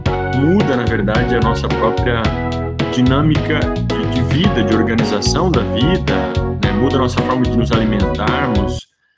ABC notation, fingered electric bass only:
X:1
M:4/4
L:1/16
Q:1/4=109
K:F#mix
V:1 name="Fingered electric bass" clef=bass
F,,,4- F,,, z G,,, B,,, A,,,2 C,,4 D,,,2 | E,,,4- E,,, z F,,, A,,, G,,,2 z A,,,2 G,,, ^E,,,2 | F,,,4- F,,, z A,,, C,, F,,2 C,,4 ^E,,,2 | F,,,4- F,,, z G,,, C,, B,,,2 D,,4 D,,,2 |]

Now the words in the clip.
muda, na verdade, a nossa própria dinâmica de, de, vida, de organização da vida, né, muda a nossa forma de nos alimentarmos,